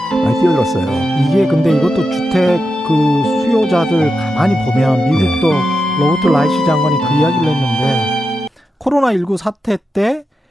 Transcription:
Already playing: nylon-string guitar E3, violin B5
0.11 nylon-string guitar A3 C4, violin A5
0.87 nylon-string guitar C3, violin G5
1.29 violin D5
1.69 nylon-string guitar A3 C4, violin E5
2.11 violin G5
2.46 nylon-string guitar A3, violin A5
3.24 nylon-string guitar A3 C4
3.63 violin G5
3.99 nylon-string guitar A2, violin F#5
4.75 nylon-string guitar A3 C4
5.13 violin D6
5.50 nylon-string guitar F#3, violin C6
6.24 nylon-string guitar A3 C4, violin B5
7.01 nylon-string guitar B2, violin A5
7.44 violin G5
7.82 nylon-string guitar A3 B3

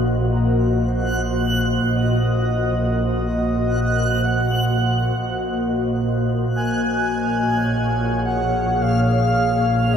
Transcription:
Already playing: double bass section A#1, ambient pad A#2 A#3 F#4 C5 D#5, synth texture F#6
0.32 soft synth lead A#4
0.88 soft synth lead C5
1.96 soft synth lead D#5
3.12 soft synth lead D#5
4.25 soft synth lead F#5
6.50 double bass section A#1, ambient pad A#2, synth texture F6
6.56 soft synth lead G#5
6.84 ambient pad C#5
7.35 ambient pad G#4
8.25 soft synth lead F#5
8.82 soft synth lead F5, ambient pad F5

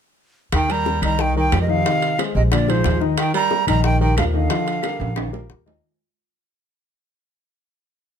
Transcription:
0.52 upright bass D#2, baritone saxophone D#3, flute G5, high bongo, high timbale, claves
0.69 grand piano G3 G4 A#4, baritone saxophone G3, flute A#5, high timbale
0.86 high bongo, low timbale
1.02 upright bass C2, grand piano D#3 D#4 D#5, baritone saxophone G3, flute A#5, high timbale, claves
1.19 baritone saxophone D#3, flute G5, high bongo
1.35 baritone saxophone D#3, grand piano G3 G4 A#4, flute G5
1.52 upright bass F2, high bongo, low bongo, high timbale, low timbale, claves
1.61 baritone saxophone C3, flute D#5
1.68 baritone saxophone C3, grand piano D#3 D#4 D#5, flute F5
1.85 grand piano D#3 D#4 D#5, high bongo, high timbale
2.02 high bongo, high timbale
2.19 grand piano G#3 G#4 C5, high bongo, high timbale, low timbale, claves
2.35 upright bass A#1, baritone saxophone C3, flute D#5
2.51 baritone saxophone A#2, grand piano D3 D4 D5, flute D5, high bongo, high timbale, claves
2.68 baritone saxophone G#2, grand piano F3 F4 G#4, flute C5, high bongo, high timbale
2.84 upright bass D#2, high bongo, low bongo, high timbale, low timbale
3.00 grand piano D#3 D#4 D#5, high bongo
3.18 baritone saxophone D#3, flute G5, high bongo, high timbale, claves
3.33 grand piano G3 G4 A#4, baritone saxophone G3, flute A#5, high timbale
3.51 high bongo, low timbale
3.67 upright bass A#1, grand piano D#3 D#4 D#5, baritone saxophone G3, flute A#5, high timbale, claves
3.84 baritone saxophone D#3, flute G5, high bongo
4.00 baritone saxophone D#3, grand piano G3 G4 A#4, flute G5
4.16 upright bass D#2, baritone saxophone D3, flute F5, high bongo, low bongo, high timbale, low timbale, claves
4.34 baritone saxophone D3, grand piano D#3 D#4 D#5, flute F5
4.49 grand piano F3 F4 D#5, high bongo, high timbale
4.67 high bongo, high timbale
4.83 grand piano G3 G4 A#4, high bongo, high timbale, low timbale, claves
5.00 upright bass A#1, high timbale
5.16 grand piano D#3 D#4 D#5, high bongo, high timbale, claves
5.32 grand piano G3 G4 A#4, high bongo, low timbale
5.50 upright bass D#2, high bongo, low bongo
5.66 grand piano D#3 D#4 D#5, high bongo, low timbale

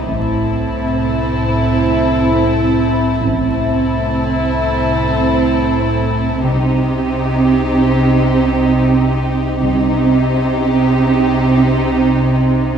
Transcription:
0.05 double bass section A1, synth drone C2, cello section A2, viola section C4, violin section E4 A4
3.24 double bass section A1, synth drone C2, cello section A2, viola section C4, violin section E4 A4
6.43 synth drone C2, double bass section C2, cello section C3, viola section C4, violin section D#4 G4
9.62 double bass section C2, synth drone C2, cello section C3, viola section C4, violin section D#4 G4

